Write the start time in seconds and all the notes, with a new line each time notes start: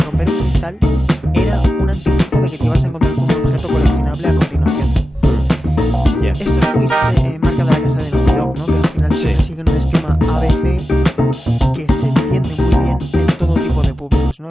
0.00 muted conga
0.13 D#2, muted clean electric guitar stroke, high conga
0.27 A#3 D#4 G4, open hi-hat
0.40 C2, muted clean electric guitar stroke, low conga
0.55 muted clean electric guitar stroke, kick, closed hi-hat, muted conga, high conga
0.68 muted conga
0.81 C2 A#3 D#4 A4, kick, open hi-hat, high conga
0.97 muted clean electric guitar stroke
1.08 snare, clap, closed hi-hat, high conga
1.23 D#2, muted clean electric guitar stroke, high conga
1.36 A#1 A#3 D#4 A4, open hi-hat, low conga
1.52 B1, muted clean electric guitar stroke
1.64 A#3 D#4 G4, kick, closed hi-hat
1.80 C2
1.92 muted clean electric guitar stroke, open hi-hat, high conga
2.06 C2 A#3 D#4 G4
2.19 muted clean electric guitar stroke, muted fingered electric bass stroke, snare, clap, closed hi-hat, muted conga
2.32 C3 A#3 D#4 A4, high conga
2.47 muted clean electric guitar stroke, open hi-hat
2.60 A#2, muted clean electric guitar stroke, low conga
2.74 C3, muted clean electric guitar stroke, kick, closed hi-hat, muted conga, high conga
2.88 muted clean electric guitar stroke, muted conga
3.01 A#3 D#4 G4, muted fingered electric bass stroke, kick, open hi-hat, high conga
3.14 C3, muted clean electric guitar stroke
3.28 A#3 D#4 A4, snare, clap, closed hi-hat, high conga
3.44 C3, high conga
3.56 muted clean electric guitar stroke, open hi-hat, low conga
3.69 A#3 D#4 G4
3.73 B1
3.83 C2 A#3 D#4 G4, kick, closed hi-hat, muted conga
3.96 muted clean electric guitar stroke
4.10 muted clean electric guitar stroke, open hi-hat, high conga
4.24 D#2 A#3 D#4 G4
4.39 muted clean electric guitar stroke, snare, clap, closed hi-hat
4.53 D#2, muted clean electric guitar stroke, high conga
4.66 A#3 D#4 G4, open hi-hat
4.81 C2, muted clean electric guitar stroke, low conga
4.95 muted clean electric guitar stroke, kick, closed hi-hat, muted conga, high conga
5.23 C2 A#3 D#4 A4, kick, open hi-hat, high conga
5.37 muted clean electric guitar stroke
5.50 snare, clap, closed hi-hat, muted conga, high conga
5.64 D#2, muted clean electric guitar stroke, muted conga, high conga
5.77 A#1 A#3 D#4 A4, open hi-hat, low conga
5.92 B1, muted clean electric guitar stroke
6.05 A#3 D#4 G4, kick, closed hi-hat, muted conga, low conga
6.20 C2, muted conga
6.32 muted clean electric guitar stroke, open hi-hat, high conga
6.46 C2 A#3 D#4 G4
6.61 D#4 G4 A#4, muted clean electric guitar stroke, muted fingered electric bass stroke, snare, clap, closed hi-hat, muted conga
6.74 C3 A#3 D#4 A4, high conga
6.88 D#4 G4 A#4, muted clean electric guitar stroke, open hi-hat
7.01 A#2, muted clean electric guitar stroke, low conga
7.14 C3, muted clean electric guitar stroke, kick, closed hi-hat, muted conga, high conga
7.28 muted clean electric guitar stroke
7.43 A#3 D#4 G4, muted fingered electric bass stroke, kick, open hi-hat, high conga
7.57 C3, muted clean electric guitar stroke
7.70 A#3 D#4 A4, snare, clap, closed hi-hat, muted conga, high conga
7.85 C3, muted conga, high conga
7.99 muted clean electric guitar stroke, open hi-hat, low conga
8.13 B1 A#3 D#4 G4
8.26 C2 A#3 D#4 G4, kick, closed hi-hat
8.41 muted clean electric guitar stroke, muted conga
8.55 muted clean electric guitar stroke, open hi-hat, high conga
8.68 D#2 A#3 D#4 G4
8.83 muted clean electric guitar stroke, snare, clap, closed hi-hat
8.97 D#2, muted clean electric guitar stroke, high conga
9.10 A#3 D#4 G4, open hi-hat
9.24 C2, muted clean electric guitar stroke, low conga
9.39 muted clean electric guitar stroke, kick, closed hi-hat, muted conga, high conga
9.52 muted conga
9.66 C2 A#3 D#4 A4, kick, open hi-hat, high conga
9.80 muted clean electric guitar stroke
9.93 snare, clap, closed hi-hat, muted conga, high conga
10.08 D#2, muted clean electric guitar stroke, muted conga, high conga
10.21 A#1 A#3 D#4 A4, open hi-hat, low conga
10.35 B1, muted clean electric guitar stroke
10.49 A#3 D#4 G4, kick, closed hi-hat, muted conga
10.63 C2
10.77 muted clean electric guitar stroke, open hi-hat, high conga
10.90 C2 A#3 D#4 G4
11.04 muted clean electric guitar stroke, muted fingered electric bass stroke, snare, clap, closed hi-hat, muted conga
11.18 C3 A#3 D#4 A4, high conga
11.32 muted clean electric guitar stroke, open hi-hat
11.46 A#2, muted clean electric guitar stroke, low conga
11.61 C3, muted clean electric guitar stroke, kick, closed hi-hat, muted conga, high conga
11.76 muted clean electric guitar stroke
11.89 A#3 D#4 G4, muted fingered electric bass stroke, kick, open hi-hat, high conga
12.02 C3, muted clean electric guitar stroke
12.15 A#3 D#4 A4, snare, clap, closed hi-hat, high conga
12.30 C3, muted conga, high conga
12.44 muted clean electric guitar stroke, open hi-hat, low conga
12.58 B1 A#3 D#4 G4
12.72 C2 A#3 D#4 G4, kick, closed hi-hat
12.86 muted clean electric guitar stroke, muted conga
13.00 muted clean electric guitar stroke, open hi-hat, high conga
13.14 D#2 A#3 D#4 G4
13.28 muted clean electric guitar stroke, snare, clap, closed hi-hat, muted conga
13.42 D#2, muted clean electric guitar stroke, muted conga, high conga
13.55 A#3 D#4 G4, open hi-hat
13.69 C2, muted clean electric guitar stroke, low conga
13.84 muted clean electric guitar stroke, kick, closed hi-hat, high conga
13.98 muted conga
14.11 C2 A#3 D#4 A4, kick, open hi-hat, high conga
14.27 muted clean electric guitar stroke